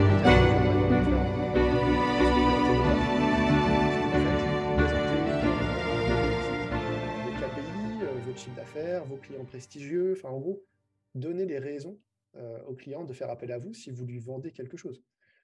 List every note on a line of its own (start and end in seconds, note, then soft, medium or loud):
0.00 0.26 G2 medium
0.00 0.25 D3 medium
0.00 0.21 D4 medium
0.00 0.25 G4 medium
0.00 0.21 D5 medium
0.09 0.25 E3 medium
0.09 0.16 D4 medium
0.09 0.25 G4 medium
0.09 0.19 G4 medium
0.09 0.16 G4 medium
0.09 0.25 E5 medium
0.25 0.41 B1 medium
0.25 5.37 D3 medium
0.25 1.51 F#3 medium
0.25 0.35 B3 loud
0.25 2.79 B3 loud
0.25 5.37 D4 loud
0.25 0.40 D4 medium
0.25 5.37 F#4 loud
0.25 0.41 F#4 loud
0.25 1.50 B4 medium
0.25 5.37 D5 loud
0.25 1.50 F#5 loud
0.42 0.49 B1 medium
0.42 0.48 D4 medium
0.42 0.48 F#4 medium
0.42 0.51 B4 medium
0.74 0.81 B1 medium
0.74 0.80 D4 medium
0.74 0.83 F#4 medium
0.74 0.81 F#4 medium
0.90 0.97 B1 medium
0.90 1.00 B3 loud
0.90 1.05 D4 medium
0.90 1.05 F#4 medium
1.06 1.13 B1 medium
1.06 1.12 D4 medium
1.06 1.16 D4 medium
1.06 1.12 F#4 medium
1.54 1.62 B1 medium
1.54 1.65 B3 loud
1.54 2.84 B3 medium
1.54 1.69 D4 medium
1.54 1.69 F#4 loud
1.54 2.83 D5 medium
1.54 2.81 B5 loud
1.70 1.78 B1 medium
1.70 1.77 D4 medium
1.70 1.81 D4 medium
1.70 1.77 F#4 medium
1.86 1.94 B1 medium
1.86 1.92 D4 medium
1.86 1.97 D4 medium
1.86 1.93 F#4 medium
2.19 2.27 B1 medium
2.19 2.29 B3 loud
2.19 2.34 D4 medium
2.19 2.34 F#4 medium
2.35 2.42 B1 medium
2.35 2.41 D4 medium
2.35 2.41 F#4 medium
2.35 2.46 F#4 medium
2.51 2.59 B1 medium
2.51 2.57 D4 medium
2.51 2.57 F#4 medium
2.51 2.62 B4 medium
2.67 2.75 B1 medium
2.67 2.73 D4 medium
2.67 2.74 F#4 medium
2.67 2.78 F#4 medium
2.83 2.91 D2 medium
2.83 2.94 D3 loud
2.83 4.12 A3 loud
2.83 5.38 A3 medium
2.83 5.42 A3 medium
2.83 2.98 D4 medium
2.83 2.98 F#4 medium
2.83 4.10 D5 loud
2.83 4.12 A5 loud
2.99 3.07 D2 medium
2.99 3.06 D4 medium
2.99 3.11 D4 medium
2.99 3.05 F#4 medium
3.32 3.39 D2 medium
3.32 3.42 A3 medium
3.32 3.38 D4 medium
3.32 3.38 F#4 medium
3.48 3.55 D2 medium
3.48 3.59 D3 loud
3.48 3.63 D4 loud
3.48 3.63 F#4 medium
3.65 3.71 D2 medium
3.65 3.75 F#3 medium
3.65 3.71 D4 medium
3.65 3.71 F#4 medium
4.12 4.19 D2 loud
4.12 4.76 D3 medium
4.12 4.23 D3 loud
4.12 4.27 D4 medium
4.12 4.76 F#4 medium
4.12 4.27 F#4 medium
4.12 4.76 D5 loud
4.28 4.35 D2 medium
4.28 4.39 F#3 medium
4.28 4.35 D4 medium
4.28 4.35 F#4 medium
4.45 4.52 D2 medium
4.45 4.55 F#3 medium
4.45 4.52 D4 medium
4.45 4.52 F#4 medium
4.77 4.84 D2 medium
4.77 5.24 D3 medium
4.77 4.87 D3 loud
4.77 4.92 D4 loud
4.77 5.24 F#4 medium
4.77 4.92 F#4 loud
4.77 5.24 D5 loud
4.94 5.00 D2 medium
4.94 5.03 A3 medium
4.94 5.00 D4 medium
4.94 5.00 F#4 medium
5.10 5.16 D2 medium
5.10 5.20 D4 medium
5.10 5.17 D4 medium
5.10 5.17 F#4 medium
5.26 5.33 D2 medium
5.26 5.42 E3 medium
5.26 5.36 A3 medium
5.26 5.33 D4 medium
5.26 5.33 F#4 medium
5.26 5.42 G4 loud
5.26 5.42 E5 loud
5.41 5.48 A#1 loud
5.41 10.22 A#2 loud
5.41 10.58 A#2 loud
5.41 10.22 D3 loud
5.41 6.68 F3 loud
5.41 5.52 A#3 loud
5.41 7.82 D4 loud
5.41 7.98 D4 medium
5.41 5.57 D4 loud
5.41 7.82 F4 loud
5.41 8.00 F4 loud
5.41 5.57 F4 loud
5.41 6.71 A#4 loud
5.41 10.54 D5 medium
5.41 6.71 F5 loud
5.58 5.65 A#1 medium
5.58 5.65 D4 medium
5.58 5.65 F4 medium
5.58 5.69 A#4 medium
5.90 5.96 A#1 medium
5.90 5.96 D4 medium
5.90 5.97 F4 medium
5.90 6.01 F4 medium
6.06 6.12 A#1 loud
6.06 6.17 A#3 loud
6.06 6.21 D4 loud
6.06 6.21 F4 loud
6.22 6.29 A#1 medium
6.22 6.29 D4 medium
6.22 6.33 D4 medium
6.22 6.29 F4 medium
6.70 6.78 A#1 loud
6.70 7.97 A3 loud
6.70 6.81 A#3 loud
6.70 6.85 D4 medium
6.70 6.85 F4 loud
6.70 7.97 C5 loud
6.70 7.97 A5 loud
6.86 6.93 A#1 medium
6.86 6.93 D4 medium
6.86 6.97 D4 medium
6.86 6.93 F4 medium
7.02 7.09 A#1 medium
7.02 7.09 D4 medium
7.02 7.13 D4 medium
7.02 7.09 F4 medium
7.34 7.41 A#1 loud
7.34 7.45 A#3 loud
7.34 7.49 D4 loud
7.34 7.49 F4 loud
7.51 7.58 A#1 medium
7.51 7.58 D4 loud
7.51 7.57 F4 medium
7.51 7.62 F4 medium
7.67 7.74 A#1 loud
7.67 7.74 D4 loud
7.67 7.73 F4 loud
7.67 7.78 A#4 medium
7.83 7.89 A#1 medium
7.83 7.90 D4 loud
7.83 7.89 F4 loud
7.83 7.94 F4 medium
7.99 8.05 G1 loud
7.99 9.26 G3 loud
7.99 8.10 G3 loud
7.99 10.57 D4 loud
7.99 8.14 D4 loud
7.99 10.21 D4 loud
7.99 8.14 A#4 loud
7.99 9.29 A#4 loud
7.99 9.29 G5 loud
8.16 8.22 G1 medium
8.16 8.22 D4 medium
8.16 8.27 G4 medium
8.16 8.22 A#4 medium
8.48 8.54 G1 medium
8.48 8.55 D4 medium
8.48 8.59 D4 medium
8.48 8.55 A#4 medium
8.63 8.69 G1 loud
8.63 8.75 G3 loud
8.63 8.79 D4 loud
8.63 8.79 A#4 loud
8.79 8.86 G1 medium
8.79 8.91 A#3 medium
8.79 8.87 D4 medium
8.79 8.87 A#4 medium
9.28 9.34 G1 loud
9.28 9.92 D3 loud
9.28 9.39 G3 loud
9.28 9.44 D4 loud
9.28 9.93 G4 medium
9.28 9.44 A#4 loud
9.28 9.93 D5 loud
9.44 9.50 G1 medium
9.44 9.55 A#3 medium
9.44 9.51 D4 medium
9.44 9.51 A#4 medium
9.60 9.66 G1 medium
9.60 9.71 A#3 medium
9.60 9.67 D4 medium
9.60 9.67 A#4 medium
9.92 9.99 G1 loud
9.92 10.04 G3 loud
9.92 10.08 D4 medium
9.92 10.08 A#4 loud
10.08 10.15 G1 medium
10.08 10.16 D4 medium
10.08 10.19 D4 medium
10.08 10.15 A#4 medium
10.24 10.31 G1 medium
10.24 10.31 D4 medium
10.24 10.35 G4 medium
10.24 10.31 A#4 medium
10.41 10.47 G1 medium
10.41 10.47 D4 medium
10.41 10.51 D4 medium
10.41 10.47 A#4 medium